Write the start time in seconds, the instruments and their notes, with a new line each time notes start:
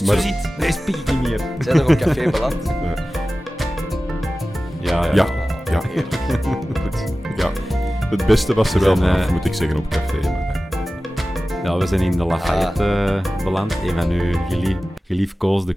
Already playing: string section D3 F4, fm electric piano G3 D4 F4 A#4
0.12 sub bass F1, string section C3 F3 A3 C4, fm electric piano F3 C4 E4 A4, flute F5, kick, crash, low conga, shaker
0.44 clean electric guitar D5 F5, high conga, shaker
0.61 sub bass G1, fm electric piano F3 C4 E4 A4, clean electric guitar C5 E5, flute G5, cross-stick, shaker
0.76 clean electric guitar A4 D5, shaker
0.94 cross-stick
1.07 sub bass F1, fm electric piano F3 C4 E4 A4, clean electric guitar C5 E5, flute A5, kick, clap, open hi-hat, low conga, shaker
1.25 clean electric guitar A#4 D5, cross-stick, high conga, shaker
1.38 fm electric piano F3 C4 E4 A4, clean electric guitar A4 C5, flute F5, shaker
1.57 high conga
1.71 sub bass C2, clean electric guitar C5 E5, kick, cross-stick, high conga, shaker
1.87 fm electric piano F3 C4 E4 A4, clean electric guitar A4 C5, flute E5, mid tom, shaker
2.02 kick, shaker
2.19 clean electric guitar A4 C5, high conga
2.34 sub bass D1, fm electric piano F3 D4 E4 C5, string section D4, clean electric guitar A4 D5, clap, shaker
2.50 cross-stick, shaker
2.65 sub bass D1, fm electric piano F3 D4 E4 C5, flute F5, kick, low conga, shaker
2.97 clean electric guitar D5 F5, high conga, shaker
3.14 sub bass F1, fm electric piano F3 D4 E4 C5, clean electric guitar A#4 D5, flute G5, cross-stick, shaker
3.29 clean electric guitar A4 C5, shaker
3.46 cross-stick
3.59 sub bass D1, fm electric piano F3 D4 E4 C5, clean electric guitar A#4 D5, flute A5, kick, clap, open hi-hat, low conga, shaker
3.78 clean electric guitar A4 C5, cross-stick, high conga, shaker
3.91 sub bass D1, fm electric piano F3 D4 E4 C5, kick, shaker
4.09 clean electric guitar F4 A4, high conga
4.23 clean electric guitar A4 C5, flute G5, kick, cross-stick, high conga, shaker
4.40 fm electric piano F3 D4 E4 C5, mid tom, shaker
4.54 clean electric guitar F4 A4, kick, shaker
4.72 high conga
4.86 sub bass G1, fm electric piano F3 D4 E4 C5, clean electric guitar A#4 D5, flute F5, clap, shaker
5.03 clean electric guitar A4 C5, cross-stick, shaker
5.18 sub bass C2, string section C3 G3 A#3, fm electric piano G3 C4 E4 A#4, flute E5, kick, low conga, shaker
5.49 clean electric guitar C5 E5, high conga, shaker
5.66 sub bass D2, fm electric piano G3 C4 E4 A#4, clean electric guitar A#4 D5, flute G5, cross-stick, shaker
5.81 clean electric guitar G4 C5, shaker
5.99 cross-stick
6.12 sub bass C2, fm electric piano G3 C4 E4 A#4, clean electric guitar C5 E5, flute A5, kick, clap, open hi-hat, low conga, shaker
6.30 clean electric guitar A#4 D5, cross-stick, high conga, shaker
6.43 fm electric piano G3 C4 E4 A#4, clean electric guitar G4 C5, flute G5, shaker
6.62 high conga
6.75 sub bass G1, clean electric guitar C5 E5, kick, cross-stick, high conga, shaker
6.92 fm electric piano G3 C4 E4 A#4, clean electric guitar A4 C5, flute E5, mid tom, shaker
7.07 kick, shaker
7.25 clean electric guitar A4 C5, high conga
7.39 sub bass F1, fm electric piano G3 C4 E4 A#4, clean electric guitar A#4 D5, clap, shaker
7.55 cross-stick, shaker
7.70 sub bass A#1, string section D3 F4, fm electric piano G3 D4 F4 A#4, flute F5, kick, low conga, shaker
8.02 clean electric guitar D5 F5, mid tom, high conga, shaker
8.19 sub bass A#1, fm electric piano G3 D4 F4 A#4, clean electric guitar A#4 D5, flute G5, cross-stick, shaker
8.34 clean electric guitar G4 C5, shaker
8.52 cross-stick
8.64 sub bass C2, fm electric piano G3 D4 F4 A#4, clean electric guitar A#4 D5, flute A5, kick, clap, open hi-hat, low conga, shaker
8.83 clean electric guitar A4 C5, cross-stick, high conga, shaker
8.96 sub bass A#1, fm electric piano G3 D4 F4 A#4, kick, shaker
9.15 clean electric guitar G4 A#4, high conga
9.28 clean electric guitar A4 C5, flute G5, kick, cross-stick, high conga, shaker
9.45 fm electric piano G3 D4 F4 A#4, mid tom, shaker
9.60 clean electric guitar G4 A#4, shaker
9.77 high conga
9.91 sub bass C2, fm electric piano G3 D4 F4 A#4, clean electric guitar A#4 D5, flute F5, clap, shaker
10.08 clean electric guitar A4 C5, cross-stick, shaker
10.23 sub bass F1, string section C3 F3 A3, fm electric piano F3 C4 E4 A4, flute F5, kick, low conga, shaker
10.54 clean electric guitar D5 F5, high conga, shaker
10.72 sub bass G1, fm electric piano F3 C4 E4 A4, clean electric guitar C5 E5, flute G5, cross-stick, shaker
10.87 clean electric guitar A4 D5, shaker
11.05 cross-stick
11.17 sub bass F1, fm electric piano F3 C4 E4 A4, clean electric guitar C5 E5, flute A5, kick, clap, open hi-hat, low conga, shaker
11.36 clean electric guitar A#4 D5, cross-stick, high conga, shaker
11.49 fm electric piano F3 C4 E4 A4, clean electric guitar A4 C5, flute F5, shaker
11.68 high conga
11.81 sub bass C2, clean electric guitar C5 E5, kick, cross-stick, high conga, shaker
11.98 fm electric piano F3 C4 E4 A4, clean electric guitar A4 C5, flute E5, mid tom, shaker
12.12 kick, shaker
12.30 clean electric guitar A4 C5, high conga
12.44 sub bass D1, string section D3 C4, fm electric piano F3 D4 E4 C5, clean electric guitar A4 D5, clap, shaker
12.61 cross-stick, shaker
12.76 sub bass D1, fm electric piano F3 D4 E4 C5, flute F5, kick, low conga, shaker
13.07 clean electric guitar D5 F5, high conga, shaker
13.25 sub bass F1, fm electric piano F3 D4 E4 C5, clean electric guitar A#4 D5, flute G5, cross-stick, shaker
13.39 clean electric guitar A4 C5, shaker
13.57 cross-stick
13.70 sub bass D1, fm electric piano F3 D4 E4 C5, clean electric guitar A#4 D5, flute A5, kick, clap, open hi-hat, low conga, shaker
13.88 clean electric guitar A4 C5, cross-stick, high conga, shaker
14.01 sub bass D1, fm electric piano F3 D4 E4 C5, kick, shaker
14.20 clean electric guitar F4 A4, high conga
14.34 clean electric guitar A4 C5, flute G5, kick, cross-stick, high conga, shaker
14.50 fm electric piano F3 D4 E4 C5, mid tom, shaker
14.65 clean electric guitar F4 A4, kick, shaker
14.83 high conga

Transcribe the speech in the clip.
het zo ziet, nee, spiek ik niet meer. Zijn nog op café beland? Ja, ja. Ja. Ah, Ja. Heerlijk. Goed. Ja, het beste was er We wel zijn, vanaf, eh, moet ik zeggen, op café. Maar, eh, ja. Ja, we zijn in de Lafayette eh, beland. Een van uw gelief, geliefkoosde